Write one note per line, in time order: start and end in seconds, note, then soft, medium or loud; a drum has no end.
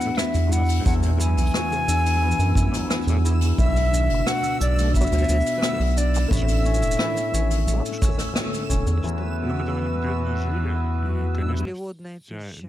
0.00 0.84 E2 medium
0.00 0.77 A3 medium
0.00 0.17 B3 medium
0.00 1.88 D4 medium
0.00 0.51 E4 medium
0.00 1.53 F#4 medium
0.00 0.19 F#5 loud
0.00 9.02 E6 medium
0.00 open hi-hat medium
0.00 shaker soft
0.17 2.22 B3 medium
0.17 0.53 E5 loud
0.17 cross-stick medium
0.17 shaker medium
0.34 0.80 E2 medium
0.34 open hi-hat medium
0.34 shaker soft
0.51 1.19 E4 medium
0.51 0.85 F#5 loud
0.51 shaker medium
0.69 open hi-hat medium
0.69 shaker soft
0.71 open hi-hat medium
0.74 open hi-hat soft
0.77 open hi-hat soft
0.80 open hi-hat soft
0.83 3.63 E2 medium
0.83 1.38 E2 loud
0.83 0.94 F#5 medium
0.83 kick loud
0.83 open hi-hat soft
0.83 shaker medium
1.03 open hi-hat medium
1.03 shaker soft
1.19 2.04 E4 medium
1.19 3.20 G#5 loud
1.19 shaker medium
1.37 1.50 B1 medium
1.37 open hi-hat medium
1.37 shaker soft
1.54 4.26 F#4 medium
1.54 cross-stick loud
1.54 shaker medium
1.72 shaker soft
1.88 2.34 E2 medium
1.88 3.92 D4 medium
1.88 open hi-hat soft
1.88 shaker medium
2.05 2.56 E4 soft
2.05 open hi-hat medium
2.05 shaker soft
2.22 2.90 B3 medium
2.31 shaker medium
2.39 2.53 F#2 medium
2.39 open hi-hat soft
2.39 shaker soft
2.55 2.69 F#2 medium
2.55 3.24 E4 medium
2.55 kick medium
2.55 shaker medium
2.73 cross-stick soft
2.73 open hi-hat medium
2.73 shaker soft
2.90 4.94 B3 medium
2.90 cross-stick loud
2.90 shaker medium
3.07 3.53 E2 medium
3.07 open hi-hat medium
3.07 shaker soft
3.24 5.86 E4 medium
3.24 shaker medium
3.41 open hi-hat medium
3.41 shaker soft
3.58 4.11 B1 loud
3.58 6.36 B2 medium
3.58 4.28 E5 loud
3.58 kick loud
3.58 shaker medium
3.76 open hi-hat medium
3.76 shaker soft
3.92 4.60 D4 medium
3.92 shaker medium
4.09 4.23 F#1 medium
4.09 open hi-hat medium
4.26 6.70 F#4 medium
4.26 4.61 F#5 loud
4.26 cross-stick medium
4.26 shaker medium
4.43 open hi-hat soft
4.43 shaker soft
4.60 5.06 B1 medium
4.60 5.28 D4 medium
4.60 4.93 D5 loud
4.60 shaker medium
4.78 open hi-hat medium
4.78 shaker soft
4.94 5.62 B3 medium
4.94 5.99 E5 loud
4.94 kick medium
4.94 shaker medium
5.01 shaker soft
5.07 shaker soft
5.12 5.25 D2 medium
5.12 open hi-hat soft
5.12 shaker soft
5.18 shaker soft
5.24 shaker soft
5.29 5.42 D2 medium
5.29 5.96 D4 medium
5.29 shaker medium
5.46 open hi-hat medium
5.46 shaker soft
5.62 8.73 B3 medium
5.62 cross-stick loud
5.62 shaker medium
5.80 6.26 B1 medium
5.80 open hi-hat medium
5.97 6.71 D4 medium
5.97 6.31 D5 medium
5.97 shaker medium
6.14 open hi-hat medium
6.14 shaker medium
6.31 6.84 A1 loud
6.31 9.09 A2 medium
6.31 8.32 E5 loud
6.31 kick loud
6.31 shaker medium
6.48 open hi-hat medium
6.48 shaker soft
6.65 7.33 C#4 medium
6.65 shaker soft
6.74 shaker medium
6.82 6.96 E1 medium
6.82 shaker medium
6.91 shaker medium
6.99 9.71 E4 medium
6.99 cross-stick loud
7.16 open hi-hat medium
7.16 shaker soft
7.33 7.67 A1 medium
7.33 8.01 C#4 medium
7.33 shaker medium
7.51 open hi-hat medium
7.51 shaker soft
7.67 7.81 A1 medium
7.67 8.35 A3 medium
7.67 shaker medium
7.85 open hi-hat soft
7.85 shaker soft
8.02 8.69 C#4 medium
8.02 kick loud
8.02 shaker medium
8.18 cross-stick soft
8.18 open hi-hat medium
8.18 shaker medium
8.36 11.65 A3 medium
8.36 cross-stick loud
8.36 shaker medium
8.53 open hi-hat medium
8.53 shaker soft
8.69 8.83 E1 medium
8.69 11.48 C#4 medium
8.69 kick medium
8.69 shaker medium
8.86 9.00 E2 loud
8.86 shaker soft
9.03 11.65 E2 medium
9.03 11.65 E3 medium
9.03 10.06 F#4 medium
9.03 11.65 E6 medium
9.17 11.65 B4 medium
9.29 11.65 B3 medium
9.38 10.40 B3 soft
9.44 11.65 F#4 medium
9.72 10.74 E4 soft
10.06 11.08 F#4 medium
10.40 11.65 B3 medium
10.74 11.59 E4 medium
11.08 11.65 F#4 medium
11.42 11.65 D4 medium
11.60 11.65 E4 soft